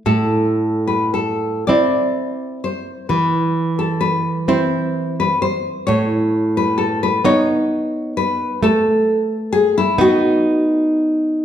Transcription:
X:1
M:12/8
L:1/16
Q:3/8=43
K:Am
V:1 name="Nylon-string guitar"
A3 B A2 d4 c2 B3 A B2 c3 B c2 | ^c3 B A B c4 B2 A4 ^G E ^F6 |]
V:2 name="Nylon-string guitar"
A,,6 [CE]6 E,6 [CE]6 | A,,6 [B,^D]6 A,6 [B,D]6 |]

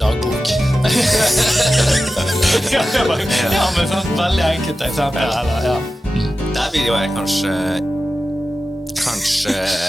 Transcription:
X:1
M:4/4
L:1/8
Q:"Swing" 1/4=224
K:Gm
V:1 name="Steel-string acoustic guitar"
A c d e d c2 e | d2 c e2 d2 c- | c c2 A2 A ^F G- | G6 z2 |
z8 | z8 | z8 | z8 |]
V:2 name="Steel-string acoustic guitar"
[D,A,C^FA] [CFA] [D,A,CFA] z [D,A,CFA] z [D,A,CFA] z | [D,A,C^FA] [CFA] [D,A,CFA] z [D,A,CFA] z [D,A,CFA] z | [D,A,C^FA] [CFA] [D,A,CFA] z [D,A,CFA] z [D,A,CFA] z | [D,G,B,DG] [B,DG] [D,G,B,DG] z [D,G,B,DG] z [D,G,B,DG] z |
[E,G,B,DG] [B,DG] [E,G,B,DG] z [E,G,CGA] z [E,G,CGA] z | [D,A,C^FA] [CFA] [D,A,CFA] z [E,_G,CE_A] z [E,G,CEA] z | [G,,D,G,B,DG]8- | [G,,D,G,B,DG]8 |]
V:3 name="Steel-string acoustic guitar"
[D,A,C^FA] z [D,A,CFA] z [D,A,CFA] z [D,A,CFA] z | [D,A,C^FA] z [D,A,CFA] z [D,A,CFA] z [D,A,CFA] z | [D,A,C^FA] z [D,A,CFA] z [D,A,CFA] z [D,A,CFA] z | [D,G,B,DG] z [D,G,B,DG] z [D,G,B,DG] z [D,G,B,DG] z |
[E,G,B,DG] z [E,G,B,DG] z [E,G,CGA] z [E,G,CGA] z | [D,A,C^FA] z [D,A,CFA] z [E,_G,CE_A] z [E,G,CEA] z | [G,,D,G,B,DG]8- | [G,,D,G,B,DG]8 |]
V:4 name="Upright bass" clef=bass
D,,2 B,,,2 C,,2 G,,,2 | A,,,2 B,,,2 C,,2 D,,2 | ^F,,2 G,,2 A,,2 F,,2 | G,,2 D,,2 ^F,,2 G,,2 |
E,,4 A,,,4 | D,,4 _A,,,4 | G,,,8- | G,,,8 |]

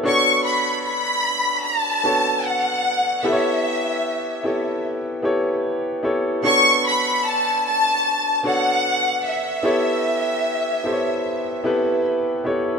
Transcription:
X:1
M:4/4
L:1/16
Q:"Swing 16ths" 1/4=75
K:Bm
V:1 name="Violin section"
c'2 b2 b4 a4 f4 | e8 z8 | c'2 b2 a2 a4 f4 e2- | e12 z4 |]
V:2 name="Grand piano"
[B,DFAc]6 z4 [B,DFAc]4 z2 | [B,EGABc]4 z2 [B,EGAc]3 z [B,EGAc]3 z [B,EGAc]2 | [B,DFAc]6 z4 [B,DFAc]4 z2 | [B,EGAc]4 z2 [B,EGA=c^c]3 z [B,EGAB]3 z [B,EGAc]2 |]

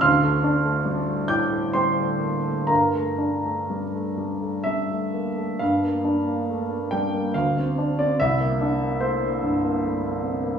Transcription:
X:1
M:3/4
L:1/16
Q:1/4=70
K:Gdor
V:1 name="Grand piano"
[fc'f']6 [gd'g']2 [cgc']4 | [Bfb]8 e4 | f6 g2 f3 d | e4 c4 z4 |]
V:2 name="Grand piano"
D,, A, D A, G, A, A,, A, G, A, B, A, | G,, A, D A, G, A, G, A, G, A, B, A, | G,, B, D B, A, B, G, B, D,, C D C | C,, B, D B, A, B, G,, B, A, B, C B, |]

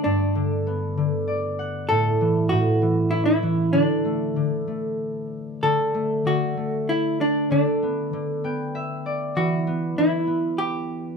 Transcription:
X:1
M:3/4
L:1/16
Q:1/4=97
K:D
V:1 name="Hollow-body jazz guitar"
D8- D2 z2 | A4 F4 E E3 | D8- D2 z2 | A4 F4 E2 D2 |
D8- D2 z2 | F4 E4 G4 |]
V:2 name="Harp"
z8 d2 f2 | z12 | z12 | z12 |
z6 g2 e2 d2 | z12 |]
V:3 name="Harp" clef=bass
G,,2 D,2 B,2 D,6 | A,,2 E,2 A,,2 E,2 C2 E,2 | D,2 A,2 D,2 A,6 | D,2 A,2 D,2 A,6 |
D,2 B,2 D,2 B,6 | E,2 B,2 E,2 B,6 |]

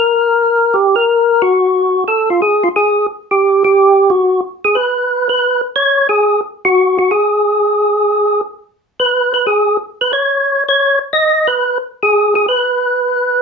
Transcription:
X:1
M:4/4
L:1/8
Q:"Swing" 1/4=179
K:G#m
V:1 name="Tonewheel organ"
A4 =G A3 | F4 =A ^E G E | G2 z =G2 G3 | F2 z G B3 B- |
B z c2 G2 z F- | F F G6- | G2 z3 B2 B | G2 z B c3 c- |
c z d2 B2 z G- | G G B6 |]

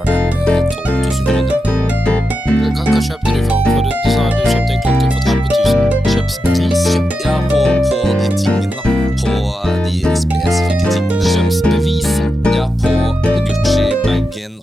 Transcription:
X:1
M:4/4
L:1/8
Q:"Swing" 1/4=150
K:Fmix
V:1 name="Steel-string acoustic guitar"
f d2 e f e c d | e f2 _g3 ^f2 | a g2 f2 d f2 | g =e2 d2 c e2 |
f d2 e2 d2 c- | c d f =e3 z2 | z3 g f e c B- | B4 z4 |
e2 d e d c z2 |]
V:2 name="Steel-string acoustic guitar"
[F,CEA] z [F,CEA] z [F,CEA] z [F,CEA] z | [E,G,CGA] z [E,G,CGA] z [D,A,C^FA] z [D,A,CFA] z | [D,F,B,DG] z [D,F,B,DG] z [D,F,B,DG] z [D,F,B,DG] z | [C,G,B,=EG] z [C,G,B,EG] z [C,G,B,EG] z [C,G,B,EG] z |
[F,CEA] z [F,CEA] z [F,CEA] z [F,CEA] z | [D,F,B,DG] z [D,F,B,DG] z [C,G,B,=EG] z [C,G,B,EG] z | [F,CEA] z [F,CEA] z [F,CEA] z [F,CEA] z | [F,_A,DFB] z [F,A,DFB] z [F,A,DFB] z [F,A,DFB] z |
[F,CEA] z [F,CEA] z [F,CEA] z [F,CEA] z |]
V:3 name="Fingered electric bass" clef=bass
F,,,4 C,,4 | A,,,4 D,,4 | G,,,4 A,,,2 B,,,2 | C,,4 G,,,4 |
F,,4 C,,4 | G,,4 C,,4 | F,,2 E,,2 F,,2 G,,2 | F,,2 E,,2 D,,2 B,,,2 |
F,,,2 A,,,2 G,,, z A,,, z |]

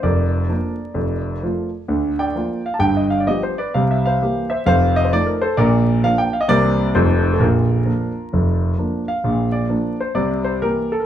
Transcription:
X:1
M:4/4
L:1/16
Q:"Swing" 1/4=130
K:Bb
V:1 name="Grand piano"
[Bd]12- [Bd]2 z2 | z2 [dg]4 f a g e f d e c [=Bd]2 | f =e [cf]4 [ce]2 [cf]2 _e c d B [Ac]2 | [Bd]4 f g f e [Bd]4 [Ac]3 A |
[FB]12- [FB]2 f2- | f2 d4 c2 d2 c2 B2 A B |]
V:2 name="Grand piano" clef=bass
[F,,,F,,]4 [F,B,D]4 [F,,,F,,]4 [F,A,F]4 | [D,,D,]4 [F,B,F]4 [G,,,G,,]4 [F,=B,G]4 | [C,,C,]4 [=E,B,G]4 [F,,,F,,]4 [F,A,_E]4 | [B,,,B,,]4 [F,B,D]4 [C,,C,=E,B,C]4 [F,,,F,,F,A,_E]4 |
[B,,,B,,]4 [F,B,D]4 [F,,,F,,]4 [F,B,D]4 | [B,,,B,,]4 [F,B,D]4 [C,,C,]4 [=E,B,G]4 |]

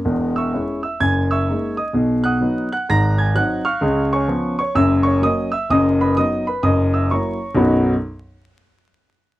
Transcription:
X:1
M:4/4
L:1/8
Q:"Swing" 1/4=128
K:B
V:1 name="Grand piano"
z [ec'e']2 [ee'] [gg'] [ec'e']2 [dd'] | z [fd'f']2 [ff'] [aa'] [gg'] [ff'] [^ec'^e']- | [^ec'^e'] [cgc']2 [cc'] [=e=e'] [cc'] [dd'] [ee'] | [dd'] [Bb] [dd'] [Bb] [dd'] [ee'] [cac']2 |
[B,,,F,,F,B,DFb] z6 z |]
V:2 name="Grand piano" clef=bass
[E,,,E,,]2 [G,CE]2 [F,,,F,,]2 [G,A,D]2 | [B,,,B,,]2 [F,B,D]2 [G,,,G,,]2 [F,^B,D]2 | [C,,C,]2 [^E,B,C]2 [F,,,F,,]2 [F,A,C]2 | [F,,,F,,]2 [F,B,D]2 [F,,,F,,]2 [F,A,E]2 |
z8 |]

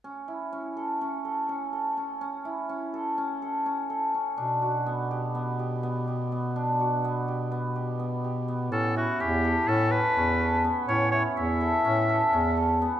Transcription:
X:1
M:9/8
L:1/8
Q:3/8=83
K:Amix
V:1 name="Oboe"
z8 z | z8 z | z8 z | z8 z |
A F G2 A B3 z | c c e6 z |]
V:2 name="Hammered dulcimer"
C E C A C A C A C | C E C A C A C A C | D F B, G B, G B, G B, | D F B, G B, G B, G B, |
C E C A C A C A B, | C E C A C A C A B, |]
V:3 name="Bass clarinet" clef=bass
z8 z | z8 z | B,,8- B,,- | B,,8- B,, |
A,,2 E,,2 A,,2 E,,3 | A,,2 E,,2 A,,2 E,,3 |]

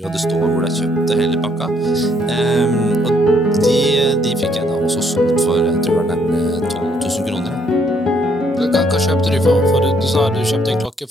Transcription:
X:1
M:3/4
L:1/16
Q:1/4=83
K:E
V:1 name="Nylon-string guitar"
z12 | z6 A2 B4 | c4 B4 A4 | G6 F2 G2 z2 |
c4 B4 A4 |]
V:2 name="Nylon-string guitar"
E, G B, G, B, G B, G,2 G B, G, | E, G B, G, B, G B, G,2 G B, G, | E, G B, G, B, G B, G,2 G B, G, | ^E,, B, C B, ^E, B, C B,2 E, C B, |
F,, A C A, C, A C A, A,, F C F, |]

